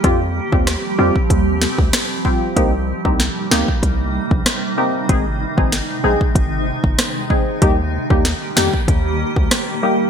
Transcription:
0.00 0.41 F2 loud
0.00 5.05 G3 medium
0.00 0.19 G3 loud
0.00 0.19 C4 medium
0.00 2.53 G4 medium
0.00 kick loud
0.00 closed hi-hat medium
0.04 2.54 F3 medium
0.04 2.54 C4 medium
0.04 0.19 F4 medium
0.04 0.19 G4 loud
0.52 0.76 D#2 medium
0.52 0.66 G3 medium
0.52 0.66 C4 medium
0.52 0.66 F4 medium
0.52 0.66 G4 medium
0.52 kick loud
0.67 cross-stick medium
0.67 snare medium
0.67 closed hi-hat medium
0.98 1.11 F2 loud
0.98 1.14 G3 medium
0.98 1.14 C4 medium
0.98 1.14 F4 medium
0.98 1.14 G4 medium
1.16 kick medium
1.30 1.67 D#2 medium
1.30 kick loud
1.30 closed hi-hat medium
1.62 snare medium
1.78 1.90 D2 medium
1.78 kick medium
1.93 cross-stick medium
1.93 snare loud
1.93 closed hi-hat medium
2.25 2.54 G3 medium
2.25 2.54 C4 medium
2.25 2.54 F4 medium
2.25 2.54 G4 medium
2.25 kick medium
2.56 2.93 C2 loud
2.56 7.58 C3 medium
2.56 2.72 A#3 loud
2.56 5.07 A#3 medium
2.56 2.72 C4 medium
2.56 7.58 D#4 medium
2.56 2.72 D#4 medium
2.56 2.72 G4 loud
2.56 kick loud
2.56 closed hi-hat medium
3.05 3.29 C2 medium
3.05 3.18 A#3 medium
3.05 3.18 C4 medium
3.05 3.18 D#4 medium
3.05 3.19 G4 medium
3.05 kick medium
3.20 snare medium
3.20 closed hi-hat medium
3.51 3.64 D2 medium
3.51 3.66 A#3 medium
3.51 3.66 C4 medium
3.51 3.67 D#4 medium
3.51 3.67 G4 medium
3.51 snare loud
3.68 kick medium
3.83 4.19 C2 medium
3.83 kick loud
3.83 closed hi-hat medium
4.31 4.42 A#1 medium
4.31 kick medium
4.46 cross-stick medium
4.46 snare loud
4.46 closed hi-hat medium
4.77 5.07 A#3 medium
4.77 5.07 C4 medium
4.77 5.07 D#4 medium
4.77 5.07 G4 medium
5.09 5.46 G#1 loud
5.09 10.10 D#3 medium
5.09 5.24 G#3 medium
5.09 7.59 G#3 medium
5.09 5.24 C4 medium
5.09 5.24 D#4 medium
5.09 5.25 G#4 loud
5.09 kick loud
5.09 closed hi-hat medium
5.57 5.82 G#1 medium
5.57 5.71 G#3 medium
5.57 5.71 C4 medium
5.57 5.71 D#4 medium
5.57 5.71 G#4 medium
5.57 kick loud
5.72 snare medium
5.72 closed hi-hat medium
6.04 6.17 A#1 medium
6.04 6.19 G#3 medium
6.04 6.19 C4 medium
6.04 6.19 D#4 medium
6.04 6.19 G#4 medium
6.21 kick medium
6.35 6.72 G#1 medium
6.35 kick loud
6.35 closed hi-hat medium
6.84 6.95 G1 medium
6.84 kick medium
6.99 cross-stick medium
6.99 snare loud
6.99 closed hi-hat medium
7.30 7.59 G#3 medium
7.30 7.59 C4 medium
7.30 7.60 D#4 medium
7.30 7.60 G#4 medium
7.30 kick medium
7.61 7.98 D#2 loud
7.61 7.77 G3 loud
7.61 10.10 G3 medium
7.61 7.77 A#3 medium
7.61 10.10 A#3 medium
7.61 7.77 D#4 medium
7.61 10.10 G4 medium
7.61 7.77 G4 loud
7.61 kick loud
7.61 closed hi-hat medium
8.10 8.34 D#2 loud
8.10 8.23 G3 medium
8.10 8.24 A#3 medium
8.10 8.24 D#4 medium
8.10 8.24 G4 medium
8.10 kick loud
8.25 snare medium
8.25 closed hi-hat medium
8.56 8.69 F2 loud
8.56 8.72 G3 medium
8.56 8.72 A#3 medium
8.56 8.72 D#4 medium
8.56 8.72 G4 medium
8.56 snare loud
8.74 kick medium
8.88 9.25 D#2 loud
8.88 kick loud
8.88 closed hi-hat medium
9.36 9.48 D2 medium
9.36 kick medium
9.51 cross-stick loud
9.51 snare loud
9.51 closed hi-hat medium
9.83 10.10 G3 medium
9.83 10.10 A#3 medium
9.83 10.10 D#4 medium
9.83 10.10 G4 medium

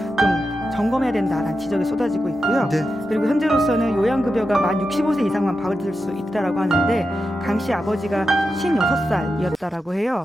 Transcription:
0.00 0.18 A#1 medium
0.00 0.24 G3 soft
0.00 0.24 A3 soft
0.00 0.24 C4 soft
0.00 0.24 D4 soft
0.00 0.16 D5 medium
0.00 0.20 D6 medium
0.18 3.47 A#1 soft
0.18 2.41 G5 medium
0.18 2.45 G6 medium
0.61 1.21 A3 soft
0.97 1.57 D4 soft
1.35 1.95 A3 soft
1.72 2.31 D4 soft
2.10 2.67 A3 soft
2.43 2.81 G3 soft
2.43 3.47 F5 medium
2.43 3.50 F6 medium
2.81 3.37 A3 soft
3.17 3.52 D4 soft
3.50 6.71 A#1 soft
3.50 4.52 D#5 medium
3.50 4.56 D#6 medium
3.88 4.44 G3 soft
4.23 4.79 C4 soft
4.55 5.14 G3 soft
4.55 5.60 D5 medium
4.55 5.64 D6 medium
4.93 5.50 D4 soft
5.30 5.87 G3 soft
5.64 6.01 F3 soft
6.02 6.61 G3 soft
6.38 6.75 D4 soft
6.71 8.79 F2 soft
6.71 8.27 F5 medium
6.71 8.30 F6 medium
7.10 7.66 G3 soft
7.45 8.01 C4 soft
7.80 8.35 G3 soft
8.14 8.69 D#4 soft
8.28 8.79 G5 medium
8.28 8.81 G6 medium
8.49 8.83 G3 soft
8.81 9.55 D#2 soft
8.81 9.55 F5 medium
8.81 9.55 F6 medium
9.18 9.55 G#3 soft
9.52 9.55 D#4 soft
9.52 9.55 A#4 soft

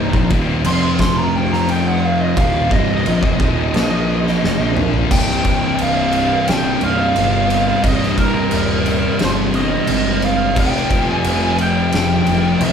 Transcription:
0.00 0.10 C1 medium
0.00 0.12 C2 loud
0.00 0.12 G2 loud
0.00 0.13 C3 loud
0.00 0.62 C4 medium
0.00 0.28 D#4 loud
0.00 0.61 G4 loud
0.00 0.63 D5 medium
0.12 0.30 A#1 loud
0.12 0.29 A#2 loud
0.12 0.30 F3 loud
0.12 kick loud
0.29 0.63 D#1 medium
0.29 0.63 D#2 loud
0.29 0.64 A#2 loud
0.29 0.64 D#3 loud
0.29 kick loud
0.29 crash medium
0.64 2.33 F1 medium
0.64 2.35 F2 medium
0.64 2.36 C3 loud
0.64 2.36 F3 loud
0.64 2.35 F4 medium
0.64 2.34 C5 medium
0.64 2.34 G5 loud
0.64 0.83 C6 medium
0.64 crash loud
0.99 1.16 C6 loud
0.99 kick loud
0.99 snare loud
0.99 crash medium
1.18 1.36 A#5 loud
1.36 1.52 G5 medium
1.53 1.70 A#5 medium
1.53 snare soft
1.68 1.87 G5 medium
1.68 crash medium
1.87 2.05 F#5 medium
2.05 2.20 F5 medium
2.20 2.36 D#5 loud
2.35 2.69 D#1 medium
2.35 2.69 D#2 medium
2.35 2.70 A#2 loud
2.35 2.70 D#3 loud
2.35 3.72 C4 medium
2.35 3.72 G4 medium
2.35 3.73 D#5 medium
2.35 2.71 F5 loud
2.35 kick loud
2.35 crash medium
2.70 3.03 C1 medium
2.70 3.03 C2 loud
2.70 3.04 G2 medium
2.70 3.04 C3 loud
2.70 4.73 D#5 loud
2.70 kick loud
3.04 3.22 A#1 loud
3.04 3.20 A#2 loud
3.04 3.21 F3 loud
3.04 crash medium
3.20 3.39 F1 loud
3.20 3.37 F2 loud
3.20 3.38 C3 loud
3.20 kick loud
3.38 3.72 D#1 loud
3.38 3.72 D#2 medium
3.38 3.72 A#2 loud
3.38 3.73 D#3 loud
3.38 kick loud
3.74 4.38 A#1 loud
3.74 4.41 A#2 loud
3.74 4.41 F3 medium
3.74 4.42 A#3 loud
3.74 4.42 A#3 medium
3.74 4.42 F4 medium
3.74 4.42 C5 medium
3.74 snare loud
3.74 crash medium
4.27 snare soft
4.42 4.59 F1 loud
4.42 4.58 F2 medium
4.42 4.59 C3 loud
4.42 5.10 C4 medium
4.42 5.10 G4 medium
4.42 5.10 D#5 medium
4.42 snare medium
4.59 5.07 A#1 medium
4.59 5.08 A#2 loud
4.59 5.09 F3 loud
4.59 5.10 A#3 loud
4.77 mid tom medium
4.94 floor tom medium
5.08 5.65 C1 medium
5.08 6.78 C2 loud
5.08 6.79 G2 medium
5.08 6.79 C3 loud
5.08 12.72 G3 medium
5.08 10.53 C4 medium
5.08 10.53 D#5 medium
5.08 5.81 G5 loud
5.08 kick loud
5.08 crash loud
5.30 snare soft
5.44 kick medium
5.44 crash medium
5.78 6.33 C1 medium
5.78 6.45 F5 loud
5.78 crash medium
6.12 crash medium
6.48 6.75 C1 loud
6.48 6.83 G5 loud
6.48 snare loud
6.48 crash medium
6.80 7.09 C1 medium
6.80 7.14 G2 medium
6.80 7.13 C3 medium
6.80 7.81 F5 loud
6.80 crash medium
6.85 7.14 C2 medium
7.15 7.70 G1 loud
7.15 7.82 C2 medium
7.15 7.82 G2 medium
7.15 7.84 C3 medium
7.15 crash medium
7.50 crash medium
7.83 8.38 C1 medium
7.83 9.52 C2 loud
7.83 9.53 G2 loud
7.83 9.50 C3 loud
7.83 8.15 D#5 loud
7.83 kick loud
7.83 crash medium
8.03 snare soft
8.18 9.24 A#4 loud
8.18 kick medium
8.18 crash medium
8.51 9.07 D#1 medium
8.51 crash medium
8.86 crash medium
9.19 9.75 G1 medium
9.19 9.30 C5 loud
9.19 snare loud
9.19 crash medium
9.52 9.86 G2 medium
9.52 9.85 C3 loud
9.52 10.19 D#5 loud
9.52 crash medium
9.56 9.84 C2 medium
9.86 10.56 G#1 loud
9.86 10.53 C2 medium
9.86 10.54 G2 medium
9.86 crash medium
9.90 10.55 C3 medium
10.22 10.58 F5 loud
10.22 crash medium
10.54 11.10 F1 loud
10.54 12.24 F2 loud
10.54 12.25 C3 loud
10.54 12.72 F3 medium
10.54 12.72 C4 medium
10.54 kick loud
10.54 crash loud
10.58 12.24 F3 loud
10.58 11.08 G5 loud
10.76 snare soft
10.90 kick loud
10.90 crash medium
11.09 11.56 G#5 loud
11.24 11.78 F1 medium
11.24 crash medium
11.58 12.58 G5 loud
11.58 crash medium
11.92 12.20 F1 loud
11.92 snare loud
11.92 crash medium
12.25 12.54 F1 medium
12.25 12.58 F2 medium
12.25 12.59 C3 medium
12.25 12.63 F3 loud
12.25 crash medium
12.59 12.72 C2 loud
12.59 12.72 F2 medium
12.59 12.72 C3 medium
12.59 12.72 F3 medium
12.59 12.72 F5 loud
12.59 crash medium

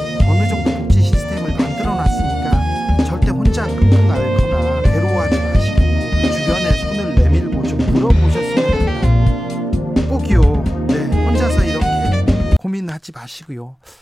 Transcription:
0.00 0.14 D#2 medium
0.00 1.09 C3 medium
0.00 1.10 D3 medium
0.00 1.09 F3 medium
0.00 1.10 A#3 medium
0.00 0.23 D#5 medium
0.20 0.55 G2 medium
0.20 0.67 F5 medium
0.20 kick medium
0.20 closed hi-hat medium
0.43 closed hi-hat medium
0.55 0.84 D#2 medium
0.66 snare medium
0.66 closed hi-hat medium
0.90 1.00 G2 medium
0.90 kick medium
0.90 closed hi-hat medium
1.13 1.32 D#2 medium
1.13 3.41 C3 medium
1.13 3.42 F3 medium
1.13 3.42 A#3 medium
1.13 3.42 D4 medium
1.13 1.38 D5 medium
1.13 kick medium
1.13 closed hi-hat medium
1.36 1.60 D#5 medium
1.36 closed hi-hat medium
1.48 1.67 D#2 medium
1.59 1.85 F5 medium
1.59 snare medium
1.59 closed hi-hat medium
1.83 2.02 D#2 medium
1.83 2.54 F#5 medium
1.83 closed hi-hat soft
2.06 kick medium
2.06 closed hi-hat medium
2.19 2.38 D#2 medium
2.30 closed hi-hat soft
2.52 2.72 D#2 medium
2.52 2.99 G#5 medium
2.52 kick loud
2.52 closed hi-hat medium
2.76 closed hi-hat soft
2.88 3.17 D#2 medium
2.99 snare loud
2.99 closed hi-hat medium
3.22 3.41 C3 medium
3.22 kick medium
3.22 closed hi-hat medium
3.45 3.74 D#2 medium
3.45 5.74 C3 medium
3.45 5.74 F3 medium
3.45 5.75 A#3 medium
3.45 5.75 D4 medium
3.45 3.69 A4 medium
3.45 kick loud
3.45 closed hi-hat medium
3.68 4.16 A#4 medium
3.68 snare soft
3.68 closed hi-hat medium
3.81 4.10 G2 medium
3.92 snare medium
3.92 closed hi-hat medium
4.14 4.35 G2 medium
4.14 4.85 C5 medium
4.14 closed hi-hat medium
4.39 kick medium
4.39 closed hi-hat medium
4.51 4.79 D#2 medium
4.62 closed hi-hat medium
4.84 5.20 G2 medium
4.84 5.57 D5 medium
4.84 kick medium
4.84 closed hi-hat medium
5.08 closed hi-hat medium
5.20 5.49 D#2 medium
5.32 snare medium
5.32 closed hi-hat medium
5.55 5.64 G2 medium
5.55 5.77 D#5 medium
5.55 kick medium
5.55 snare soft
5.55 closed hi-hat medium
5.77 5.97 D#2 medium
5.77 8.06 C3 medium
5.77 8.06 F3 medium
5.77 8.06 A#3 medium
5.77 8.07 D#4 medium
5.77 7.60 D#5 loud
5.77 kick medium
5.77 closed hi-hat medium
6.01 closed hi-hat medium
6.12 6.32 D#2 medium
6.24 snare medium
6.24 closed hi-hat medium
6.47 6.67 D#2 medium
6.47 snare soft
6.47 closed hi-hat soft
6.70 kick medium
6.70 closed hi-hat medium
6.82 7.02 D#2 medium
6.94 closed hi-hat soft
7.17 7.36 D#2 medium
7.17 kick medium
7.17 snare soft
7.32 snare soft
7.52 7.81 D#2 medium
7.63 snare medium
7.79 snare medium
7.88 8.07 C3 medium
7.95 snare medium
8.09 8.29 D#2 loud
8.09 10.38 C3 medium
8.09 10.38 F3 medium
8.09 10.38 A#3 medium
8.09 10.39 D4 medium
8.09 kick medium
8.09 crash medium
8.33 8.58 A#4 medium
8.33 closed hi-hat medium
8.56 8.74 C5 medium
8.56 snare medium
8.56 closed hi-hat medium
8.69 8.78 D#2 medium
8.69 8.89 A4 medium
8.80 8.90 D#2 medium
8.80 closed hi-hat medium
8.87 9.05 G4 medium
9.02 9.22 A#1 medium
9.02 9.50 F4 medium
9.02 closed hi-hat medium
9.26 kick medium
9.26 closed hi-hat medium
9.50 closed hi-hat medium
9.73 9.92 D#3 medium
9.73 closed hi-hat medium
9.96 10.25 D#2 medium
9.96 snare medium
9.96 closed hi-hat medium
10.19 closed hi-hat medium
10.31 10.41 A#1 medium
10.42 10.52 D#2 loud
10.42 12.57 C3 medium
10.42 12.57 F3 medium
10.42 12.57 A#3 medium
10.42 12.57 D#4 medium
10.42 kick loud
10.42 closed hi-hat medium
10.54 10.64 D#2 medium
10.66 10.85 D#2 medium
10.66 snare soft
10.66 closed hi-hat medium
10.89 snare medium
10.89 closed hi-hat medium
11.12 11.69 D#2 medium
11.12 11.36 G#4 medium
11.12 closed hi-hat medium
11.34 11.51 C5 medium
11.34 closed hi-hat medium
11.50 11.65 D#5 medium
11.58 kick medium
11.58 closed hi-hat medium
11.66 11.80 D#5 medium
11.81 12.00 D#2 loud
11.81 12.11 F#5 medium
11.81 closed hi-hat medium
12.05 12.24 F#2 medium
12.05 closed hi-hat medium
12.13 12.20 D5 medium
12.28 12.37 F#2 medium
12.28 12.57 D#5 medium
12.28 snare medium
12.28 closed hi-hat medium
12.40 12.49 D#2 medium
12.51 12.57 D#2 medium
12.51 closed hi-hat medium

